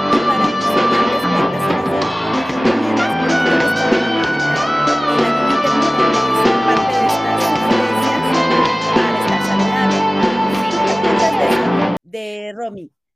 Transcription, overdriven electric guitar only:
0.00 1.07 G3 medium
0.00 0.43 D4 medium
0.00 0.15 B4 medium
0.12 2.64 A3 medium
0.44 1.69 D4 medium
0.77 1.38 G4 medium
1.07 2.02 B4 medium
1.39 2.02 G4 medium
1.70 2.02 D4 medium
2.01 3.59 A2 medium
2.33 2.95 C4 medium
2.65 5.17 A3 medium
2.96 4.22 C4 medium
3.29 3.92 E4 medium
3.60 4.23 B4 medium
3.92 4.27 E4 medium
4.24 4.54 D3 medium
4.55 6.12 D3 medium
4.87 5.48 D4 medium
5.17 7.69 A3 medium
5.49 6.75 D4 medium
5.81 6.43 E4 medium
6.13 8.63 A4 medium
6.44 6.76 E4 medium
6.75 7.05 A2 medium
7.06 8.64 A2 medium
7.38 8.00 C4 medium
7.69 9.29 A3 medium
8.01 9.28 C4 medium
8.33 8.95 E4 medium
8.63 9.27 B4 medium
8.96 9.28 E4 medium
9.26 9.57 G3 medium
9.58 11.16 G3 medium
9.90 10.51 D4 medium
10.21 11.79 A3 medium
10.53 11.78 D4 medium
10.84 11.46 G4 medium
11.16 11.97 B4 medium
11.48 11.97 G4 medium
11.79 11.97 D4 medium

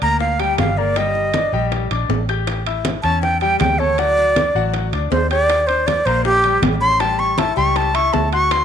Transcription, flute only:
0.02 0.19 A#5 medium
0.20 0.41 F5 medium
0.40 0.58 G5 medium
0.59 0.79 F5 medium
0.77 0.98 D5 medium
0.97 1.70 D#5 medium
3.03 3.22 A5 loud
3.22 3.40 G5 medium
3.41 3.59 G5 medium
3.60 3.80 G5 medium
3.79 4.00 C#5 loud
3.99 4.72 D5 loud
5.11 5.30 C5 medium
5.31 5.68 D5 loud
5.67 5.88 C5 medium
5.87 6.07 D5 medium
6.06 6.24 C5 medium
6.25 6.61 G4 loud
6.81 7.02 C6 loud
7.00 7.21 A5 loud
7.19 7.40 C#6 medium
7.39 7.56 A5 loud
7.57 7.78 C#6 medium
7.77 7.97 A5 medium
7.95 8.14 C#6 loud
8.13 8.32 A5 medium
8.33 8.53 C#6 loud
8.52 8.64 C6 medium

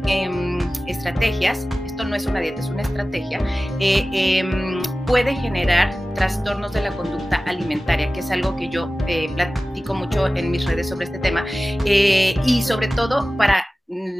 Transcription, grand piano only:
0.00 0.03 C4 loud
0.00 1.04 C4 medium
0.00 0.04 D#4 medium
0.00 1.04 D#4 medium
0.00 0.05 G4 medium
0.00 0.05 D5 loud
0.05 1.05 G4 medium
0.05 1.05 D5 loud
1.15 2.16 C4 medium
1.15 2.16 F4 medium
1.15 2.17 G#4 medium
1.15 1.23 D5 medium
1.23 2.20 D#5 medium
2.26 3.27 C4 medium
2.26 3.28 F4 medium
2.26 3.28 G#4 medium
2.26 3.28 D#5 loud
3.38 4.39 C4 loud
3.38 4.39 D#4 medium
3.38 4.40 G4 medium
3.38 4.41 D5 loud
4.50 5.51 C4 medium
4.50 5.52 D#4 medium
4.50 5.52 G4 medium
4.50 5.08 D5 medium
5.08 5.22 C6 medium
5.23 5.36 A#5 medium
5.37 5.50 G5 medium
5.51 5.77 D#5 medium
5.63 6.64 A#3 medium
5.63 6.64 D4 medium
5.63 6.65 G4 medium
5.63 6.65 D5 loud
6.74 7.75 A#3 medium
6.74 7.76 D4 medium
6.74 7.76 G4 medium
6.74 7.77 D5 loud
7.86 8.87 C4 medium
7.86 7.94 D4 medium
7.86 8.88 G4 medium
7.86 8.88 D5 medium
7.93 8.91 D#4 medium
8.99 10.00 C4 medium
8.99 10.00 D#4 medium
8.99 10.00 G4 medium
8.99 10.01 D5 medium
10.11 10.18 A#3 medium
10.11 11.11 F4 medium
10.11 11.12 G#4 medium
10.11 11.12 D#5 loud
10.17 11.15 C4 medium
11.21 12.23 C4 medium
11.21 12.23 F4 medium
11.21 12.23 G#4 medium
11.21 12.24 D#5 medium
12.36 13.36 C4 medium
12.36 13.36 D#4 medium
12.36 13.37 G4 medium
12.36 13.37 D5 loud
13.46 13.55 C4 medium
13.46 13.55 D#4 medium
13.46 13.55 G4 medium
13.46 13.55 D5 medium

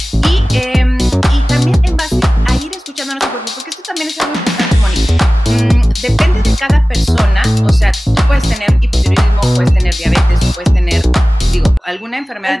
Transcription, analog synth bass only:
0.13 0.21 A1 medium
0.38 0.46 G1 medium
0.50 0.59 A1 loud
0.75 0.84 B1 loud
0.99 1.08 B1 medium
1.12 1.21 F#2 medium
1.49 1.81 B2 medium
1.87 1.95 B1 medium
2.11 2.20 B1 medium
2.36 2.45 A1 medium
2.48 2.57 B1 loud
4.71 4.80 A1 loud
4.96 5.05 A1 medium
5.09 5.17 E2 medium
5.46 5.77 A2 medium
5.83 5.92 A1 medium
6.08 6.16 A1 medium
6.33 6.42 G1 medium
6.45 6.54 A1 loud
6.70 6.79 A1 loud
6.95 7.04 A1 medium
7.08 7.16 E2 loud
7.45 7.76 A2 medium
7.82 7.90 A1 medium
8.06 8.15 A1 medium
8.31 8.40 G1 medium
8.43 8.52 A1 loud
8.68 8.77 B1 loud
8.93 9.02 B1 medium
9.06 9.14 F#2 loud
9.43 9.74 B2 medium
9.80 9.88 B1 medium
10.05 10.13 B1 medium
10.30 10.38 A1 medium
10.42 10.51 B1 loud
10.66 10.75 E2 loud
10.91 11.00 E2 medium
11.04 11.12 B1 loud
11.40 11.72 E1 medium

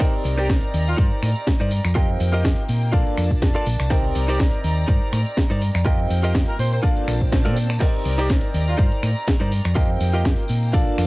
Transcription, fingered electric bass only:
0.25 0.58 C2 loud
0.74 0.94 D#2 medium
0.98 1.09 G2 medium
1.23 1.33 A2 loud
1.60 1.79 G2 loud
1.85 2.16 F2 medium
2.20 2.53 F2 loud
2.69 2.95 A#2 medium
2.93 3.04 A#1 medium
3.18 3.33 F2 medium
3.31 3.40 A#1 medium
3.42 3.53 F1 medium
3.67 3.77 A#1 medium
3.80 4.12 C2 medium
4.15 4.49 C2 loud
4.64 4.84 D#2 medium
4.88 4.99 G2 medium
5.13 5.23 A2 loud
5.51 5.69 G2 loud
5.75 6.07 F2 loud
6.10 6.44 F2 loud
6.59 6.79 A#2 medium
7.08 7.47 A#1 loud
7.46 7.77 A#2 loud
8.05 8.39 C2 loud
8.54 8.74 D#2 medium
8.79 8.89 G2 medium
9.03 9.14 A2 loud
9.41 9.59 G2 loud
9.65 9.97 F2 loud
10.01 10.34 F2 loud
10.50 10.75 A#2 medium
10.74 10.84 A#1 medium
10.98 11.06 F2 medium

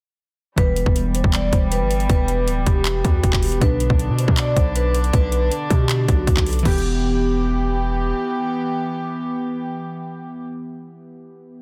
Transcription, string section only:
0.58 3.58 E3 medium
0.58 3.58 G3 medium
0.58 6.61 B3 medium
3.61 6.62 D3 medium
3.61 6.62 D4 medium
6.65 10.45 E3 medium
6.65 10.45 B3 medium
6.65 10.45 G4 medium

